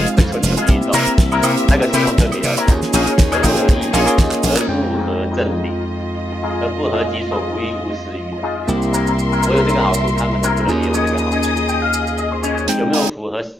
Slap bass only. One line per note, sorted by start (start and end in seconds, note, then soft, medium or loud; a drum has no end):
0.07 muted slap bass stroke soft
0.18 0.30 F2 loud
0.43 0.55 F1 medium
0.69 0.80 C2 loud
0.93 1.05 C3 medium
1.07 muted slap bass stroke soft
1.18 1.40 C2 medium
1.43 1.55 C3 medium
1.69 1.80 C2 loud
1.93 2.05 C3 medium
2.07 muted slap bass stroke soft
2.18 2.30 C2 loud
2.44 2.55 C3 loud
2.68 2.80 D#2 loud
2.93 3.05 A#1 medium
3.07 muted slap bass stroke soft
3.20 3.40 D#2 medium
3.44 3.55 A#1 medium
3.69 3.80 D#2 medium
3.93 4.05 A#1 medium
4.19 4.30 D#2 loud
4.43 4.55 A#1 medium
4.68 8.66 F2 medium
8.68 10.66 C2 medium
10.68 12.66 D#2 medium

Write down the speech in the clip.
会蠢蠢欲动。那个时候特别要想合不合意，合不合正理，合不合己所不欲，勿施于人。我有这个好处，他们能不能也有这个好处？有没有符合